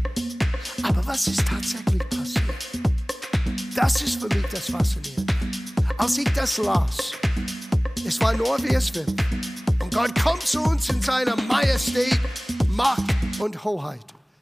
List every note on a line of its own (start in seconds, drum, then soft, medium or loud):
0.05 cross-stick medium
0.05 maracas soft
0.16 open hi-hat loud
0.16 high conga loud
0.16 maracas medium
0.16 shaker medium
0.29 maracas soft
0.29 shaker soft
0.41 kick loud
0.41 clap loud
0.41 closed hi-hat medium
0.41 shaker soft
0.54 cross-stick medium
0.54 maracas soft
0.65 open hi-hat loud
0.65 maracas medium
0.65 shaker medium
0.78 closed hi-hat medium
0.78 high conga medium
0.78 maracas soft
0.78 shaker soft
0.89 kick loud
0.89 closed hi-hat medium
0.89 low conga medium
0.89 maracas soft
0.89 shaker soft
1.03 closed hi-hat soft
1.03 maracas soft
1.14 open hi-hat loud
1.14 maracas loud
1.14 shaker medium
1.26 low conga loud
1.26 maracas soft
1.26 shaker soft
1.38 kick loud
1.38 clap loud
1.38 closed hi-hat medium
1.38 shaker soft
1.51 closed hi-hat soft
1.51 high conga loud
1.51 low conga medium
1.51 maracas soft
1.62 open hi-hat loud
1.62 maracas medium
1.62 shaker medium
1.76 maracas soft
1.76 shaker soft
1.87 kick loud
1.87 closed hi-hat medium
1.87 shaker soft
2.00 cross-stick medium
2.00 maracas soft
2.11 open hi-hat loud
2.11 high conga medium
2.11 maracas medium
2.11 shaker medium
2.24 closed hi-hat soft
2.24 maracas soft
2.24 shaker soft
2.36 kick loud
2.36 clap loud
2.36 closed hi-hat medium
2.36 shaker soft
2.48 cross-stick medium
2.48 maracas soft
2.60 open hi-hat loud
2.60 maracas medium
2.60 shaker medium
2.73 closed hi-hat medium
2.73 high conga medium
2.73 maracas soft
2.73 shaker soft
2.84 kick loud
2.84 closed hi-hat medium
2.84 maracas soft
2.84 shaker soft
2.98 closed hi-hat soft
2.98 maracas soft
3.09 cross-stick medium
3.09 open hi-hat loud
3.09 maracas medium
3.09 shaker medium
3.22 clap soft
3.22 closed hi-hat soft
3.22 maracas soft
3.22 shaker soft
3.33 kick loud
3.33 clap loud
3.33 closed hi-hat medium
3.33 shaker soft
3.46 closed hi-hat soft
3.46 high conga medium
3.46 low conga loud
3.46 maracas soft
3.57 open hi-hat loud
3.57 maracas medium
3.57 shaker medium
3.71 closed hi-hat soft
3.71 maracas soft
3.71 shaker soft
3.82 kick loud
3.82 closed hi-hat medium
3.82 maracas soft
3.82 shaker soft
3.95 cross-stick medium
3.95 maracas soft
4.06 open hi-hat loud
4.06 high conga loud
4.06 maracas medium
4.06 shaker medium
4.20 maracas soft
4.20 shaker soft
4.31 kick loud
4.31 clap loud
4.31 closed hi-hat medium
4.31 shaker soft
4.44 cross-stick medium
4.44 maracas soft
4.55 open hi-hat loud
4.55 maracas medium
4.55 shaker medium
4.68 closed hi-hat soft
4.68 high conga medium
4.68 maracas soft
4.68 shaker soft
4.80 kick loud
4.80 closed hi-hat medium
4.80 low conga medium
4.80 maracas soft
4.80 shaker soft
4.93 closed hi-hat soft
4.93 maracas soft
5.03 open hi-hat loud
5.03 maracas medium
5.03 shaker medium
5.17 low conga medium
5.17 maracas soft
5.17 shaker soft
5.29 kick loud
5.29 clap loud
5.29 closed hi-hat medium
5.29 shaker soft
5.41 closed hi-hat medium
5.41 high conga medium
5.41 low conga medium
5.41 maracas soft
5.53 open hi-hat loud
5.53 maracas medium
5.53 shaker medium
5.67 maracas soft
5.67 shaker soft
5.77 kick loud
5.77 closed hi-hat medium
5.77 shaker soft
5.77 maracas soft
5.90 cross-stick medium
5.90 maracas soft
6.01 open hi-hat loud
6.01 high conga medium
6.01 maracas medium
6.01 shaker medium
6.15 maracas soft
6.15 shaker soft
6.26 kick loud
6.26 clap loud
6.26 closed hi-hat medium
6.26 shaker soft
6.39 cross-stick medium
6.39 maracas soft
6.50 open hi-hat loud
6.50 maracas medium
6.50 shaker medium
6.63 closed hi-hat medium
6.63 high conga medium
6.63 shaker soft
6.63 maracas soft
6.75 kick loud
6.75 closed hi-hat medium
6.75 maracas medium
6.75 shaker soft
6.88 closed hi-hat soft
6.88 maracas soft
6.99 cross-stick medium
6.99 open hi-hat loud
6.99 maracas medium
6.99 shaker medium
7.13 clap soft
7.13 shaker soft
7.13 maracas soft
7.24 kick loud
7.24 clap loud
7.24 closed hi-hat medium
7.24 shaker soft
7.36 closed hi-hat medium
7.36 high conga medium
7.36 low conga medium
7.36 maracas soft
7.48 open hi-hat loud
7.48 maracas loud
7.48 shaker medium
7.61 maracas soft
7.61 shaker soft
7.72 kick loud
7.72 closed hi-hat medium
7.72 maracas medium
7.72 shaker soft
7.85 cross-stick medium
7.85 maracas soft
7.96 open hi-hat loud
7.96 high conga medium
7.96 maracas medium
7.96 shaker medium
8.10 maracas soft
8.10 shaker soft
8.21 kick loud
8.21 clap loud
8.21 closed hi-hat medium
8.21 shaker soft
8.34 cross-stick medium
8.34 maracas soft
8.45 open hi-hat loud
8.45 shaker medium
8.45 maracas medium
8.58 closed hi-hat medium
8.58 high conga medium
8.58 shaker soft
8.58 maracas soft
8.70 kick loud
8.70 closed hi-hat medium
8.70 low conga medium
8.70 maracas medium
8.70 shaker soft
8.83 closed hi-hat soft
8.83 maracas soft
8.94 open hi-hat loud
8.94 maracas loud
8.94 shaker medium
9.07 low conga medium
9.07 shaker soft
9.07 maracas soft
9.19 kick loud
9.19 clap loud
9.19 closed hi-hat medium
9.19 shaker soft
9.31 closed hi-hat medium
9.31 high conga medium
9.31 low conga loud
9.31 maracas soft
9.43 open hi-hat loud
9.43 maracas medium
9.43 shaker medium
9.56 maracas soft
9.56 shaker soft
9.67 kick loud
9.67 closed hi-hat medium
9.67 maracas soft
9.67 shaker soft
9.80 cross-stick medium
9.80 closed hi-hat soft
9.80 maracas soft
9.92 open hi-hat loud
9.92 high conga medium
9.92 maracas loud
9.92 shaker medium
10.05 maracas soft
10.05 shaker soft
10.16 kick loud
10.16 clap loud
10.16 closed hi-hat medium
10.16 maracas medium
10.16 shaker soft
10.29 cross-stick medium
10.29 closed hi-hat soft
10.29 maracas soft
10.41 open hi-hat loud
10.41 maracas medium
10.41 shaker medium
10.54 closed hi-hat medium
10.54 high conga medium
10.54 maracas soft
10.54 shaker soft
10.64 kick loud
10.64 closed hi-hat medium
10.64 maracas medium
10.64 shaker soft
10.78 closed hi-hat soft
10.78 maracas soft
10.89 kick medium
10.89 cross-stick medium
10.89 open hi-hat loud
10.89 low conga medium
10.89 maracas medium
10.89 shaker medium
11.03 clap soft
11.03 maracas soft
11.03 shaker soft
11.27 snare medium
11.38 snare medium
11.51 snare medium
11.63 kick loud
11.63 closed hi-hat medium
11.63 crash loud
11.63 ride medium
11.63 maracas medium
11.63 shaker soft
11.76 cross-stick medium
11.76 maracas soft
11.87 open hi-hat loud
11.87 ride medium
11.87 high conga medium
11.87 shaker medium
11.87 maracas medium
12.00 maracas soft
12.00 shaker soft
12.11 kick loud
12.11 clap loud
12.11 closed hi-hat medium
12.11 ride medium
12.11 maracas medium
12.11 shaker soft
12.24 cross-stick medium
12.24 maracas soft
12.36 open hi-hat loud
12.36 ride medium
12.36 shaker medium
12.36 maracas loud
12.48 closed hi-hat medium
12.48 high conga medium
12.48 maracas soft
12.48 shaker soft
12.60 kick loud
12.60 closed hi-hat medium
12.60 ride medium
12.60 low conga medium
12.60 maracas medium
12.60 shaker soft
12.73 closed hi-hat soft
12.73 maracas soft
12.84 open hi-hat loud
12.84 ride medium
12.84 maracas medium
12.84 shaker medium
12.98 low conga medium
12.98 maracas soft
12.98 shaker soft
13.09 kick loud
13.09 clap loud
13.09 closed hi-hat medium
13.09 ride medium
13.09 shaker soft
13.09 maracas medium
13.22 closed hi-hat medium
13.22 high conga loud
13.22 low conga loud
13.22 maracas soft
13.33 open hi-hat loud
13.33 ride medium
13.33 maracas loud
13.33 shaker medium